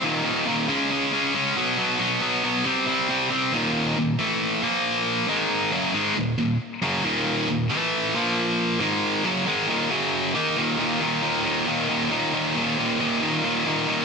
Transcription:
\new Staff \with { instrumentName = "Distorted electric guitar" } { \clef bass \time 4/4 \key bes \dorian \tempo 4 = 136 <ees, bes, ees>8 <ees, bes, ees>8 <ees, bes, ees>8 <des aes des'>8 <des aes des'>8 <des aes des'>8 <des aes des'>8 <b, fis b>8 | <b, fis b>8 <b, fis b>8 <b, fis b>8 <b, fis b>8 <c g c'>8 <c g c'>8 <c g c'>8 <c g c'>8 | <ees, bes, ees>4 <ees, bes,>8 <a, e a>4 <bes, f bes>4. | <aes, ees aes>4 <ges, des ges>8 <aes, ees aes>8 <ees, bes,>8 <ees, bes,>8 r8 <ges, des ges>8 |
<ees, bes, ees>4 <ees, bes,>8 <a, e a>4 <bes, f bes>4. | <aes, ees aes>4 <ges, des ges>8 <aes, ees aes>8 <ees, bes, ees>8 <ges, des ges>4 <ees bes ees'>8 | <ees, bes, ees>8 <ees, bes, ees>8 <ees, bes, ees>8 <ees, bes, ees>8 <ees, bes, ees>8 <ees, bes, ees>8 <ees, bes, ees>8 <ees, bes, ees>8 | <ees, bes, ees>8 <ees, bes, ees>8 <ees, bes, ees>8 <ees, bes, ees>8 <ees, bes, ees>8 <ees, bes, ees>8 <ees, bes, ees>8 <ees, bes, ees>8 | }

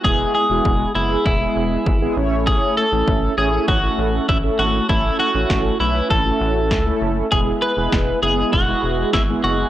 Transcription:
<<
  \new Staff \with { instrumentName = "Clean electric guitar" } { \time 4/4 \key e \major \tempo 4 = 99 gis'8 gis'4 e'8 e'4. r8 | gis'8 a'4 gis'8 fis'4 e'8 fis'8 | e'8 fis'4 e'8 a'4. r8 | gis'8 b'4 gis'8 fis'4 e'8 fis'8 | }
  \new Staff \with { instrumentName = "Analog polysynth" } { \time 4/4 \key e \major <gis b e' gis'>8. <gis b e' fis'>8. <gis b e' gis'>8. <gis b e' gis'>4 <gis b e' gis'>16 <a cis' e' cis''>8~ | <a cis' e' cis''>8 r16 <a cis' e' a'>8. <a cis' e' cis''>8. <a cis' e' a'>4 <a cis' e' a'>8. | <a cis' e' a'>8. <a cis' e' a'>8. <a cis' e' b'>8. <a cis' e' fis'>4 <a cis' e' a'>8. | <gis b e' gis'>8. <gis b e' gis'>8. <gis b e' gis'>8. <gis b e' gis'>4 <gis b e' gis'>8. | }
  \new Staff \with { instrumentName = "Analog synth bass" } { \clef bass \time 4/4 \key e \major e,,8 r16 e,,16 e,,8 fis,,8 e,,8 e,,8 gis,,8 a,,8~ | a,,8 r16 a,,16 a,,8 a,,8 a,,8 a,,8 a,,8 gis,,8 | a,,8 r16 a,,16 a,,8 b,,8 a,,8 a,,8 cis,8 fis,,8 | e,,8 r16 e,,16 e,,8 fis,,8 e,,8 e,,8 gis,,8 fis,,8 | }
  \new DrumStaff \with { instrumentName = "Drums" } \drummode { \time 4/4 bd4 bd4 bd4 bd4 | bd4 bd4 bd4 bd4 | bd4 <bd sn>4 bd4 <bd sn>4 | bd4 <bd sn>4 bd4 <bd sn>4 | }
>>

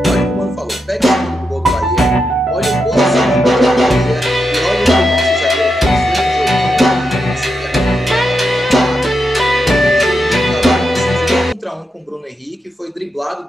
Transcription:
<<
  \new Staff \with { instrumentName = "Upright piano" } { \time 12/8 \key b \minor \tempo 4. = 62 b'4. r4 b''16 a''16 fis''16 a''16 fis''16 e''16 fis''16 e''16 d''16 e''16 d''16 b'16 <ais' b'>8 | <d' fis' b' d''>1. | <d' fis' b' d''>1. | }
  \new Staff \with { instrumentName = "Upright piano" } { \time 12/8 \key b \minor <fis b d'>8 r1 r4. | r1. | r1. | }
  \new Staff \with { instrumentName = "Lead electric guitar" } { \time 12/8 \key b \minor r1. | r8 b'4 e''4. fis''8 fis''2 r8 | r8 b'4. a'8 b'8 d''8 a'8 b'2 | }
  \new Staff \with { instrumentName = "Clean electric guitar" } { \time 12/8 \key b \minor <b, fis b d'>8 r4 <fis b d'>8 r4 <b, fis b d'>8 r8 <b, fis b d'>8 <fis b d'>8 <b, fis b d'>8 r8 | <b, fis b d'>8 r4 <fis b d'>8 r4 <b, fis b d'>8 r8 <b, fis b d'>8 <fis b d'>8 <b, fis b d'>8 r8 | <b, fis b d'>8 r4 <fis b d'>8 r4 <b, fis b d'>8 r8 <b, fis b d'>8 <fis b d'>8 <b, fis b d'>8 r8 | }
  \new Staff \with { instrumentName = "Upright bass" } { \clef bass \time 12/8 \key b \minor d,4. e,4. d,4. cis,4. | b,,4. e,4. d,4. cis,4. | b,,4. cis,4. d,4. e,4. | }
  \new DrumStaff \with { instrumentName = "Drums" } \drummode { \time 12/8 <hh bd>4 hh8 <hh sn>4 <hh bd>8 <hh bd>4 hh8 sn16 sn8 sn16 sn16 sn16 | <bd cymr>8 cymr8 cymr8 <cymr sn>8 cymr8 cymr8 <bd cymr>8 cymr8 cymr8 <cymr sn>8 cymr8 cymr8 | <bd cymr>8 cymr8 cymr8 <cymr sn>8 cymr8 cymr8 <bd cymr>8 cymr8 cymr8 <cymr sn>8 cymr8 <cymr sn>8 | }
>>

